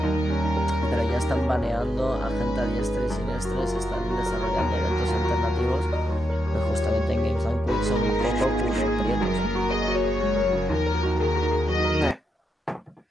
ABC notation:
X:1
M:3/4
L:1/16
Q:1/4=120
K:Ebm
V:1 name="Violin section"
B8- B2 z2 | c12 | B12- | B12 |
d8- d2 z2 | c2 B2 A4 A4 | B4 e2 d6 | B4 B4 e4 |]
V:2 name="Synth pluck"
E z =G E G d E G B E d d | z12 | z12 | z12 |
z12 | A z c A c e A e z A e c | G z B G B d G d z G d B | E z G E G B E B z E B G |]
V:3 name="Upright piano"
E,,2 D2 B2 d2 =G2 D2 | (3A,,2 A2 E2 (3D2 E2 D2 (3E2 A2 c2 | (3G,,2 B2 G2 (3F2 G2 F2 (3G2 B2 d2 | (3E,,2 B2 G2 (3F2 G2 F2 (3G2 B2 e2 |
(3E,,2 B2 =G2 (3F2 G2 F2 (3G2 B2 d2 | (3A,,2 A2 E2 (3F2 E2 F2 (3E2 A2 E,2 | (3G,,2 B2 G2 (3A2 G2 A2 (3G2 B2 D,2 | (3E,,2 B2 G2 (3A2 G2 A2 (3G2 B2 B,,2 |]
V:4 name="Cello" clef=bass
=G,8- G,2 z2 | A,12 | G,12- | G,12 |
=G,8- G,2 z2 | A,4 C2 C2 B,2 A,2 | G,2 B,6 A,2 G,2 | F,4 E,4 G,4 |]
V:5 name="Sub bass" clef=bass
E,,12 | A,,,12 | G,,,12 | E,,12- |
E,,12 | A,,,12 | G,,,12 | E,,12 |]